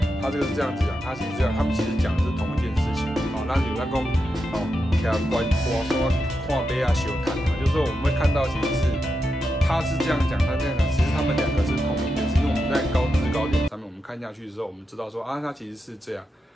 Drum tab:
CC |-------|-------|-------|-------|
HH |xxxxxxx|xxxxxxx|xxxxxxx|x------|
SD |--o-o-o|--oo---|--o-o--|-oo-ooo|
BD |o---o--|oo-oo-o|o---o--|o---o--|

CC |x------|-------|-------|-------|
HH |-xxxxxx|xxxxxxx|xxxxxxx|xxxxxxx|
SD |-ooo---|--o---o|--o---o|--o--oo|
BD |o--o---|o--oo-o|o--o---|o--oo-o|

CC |x------|-------|
HH |-xxxxxx|xxxxxxx|
SD |--oo-oo|--ooo-o|
BD |o--o---|o--oo-o|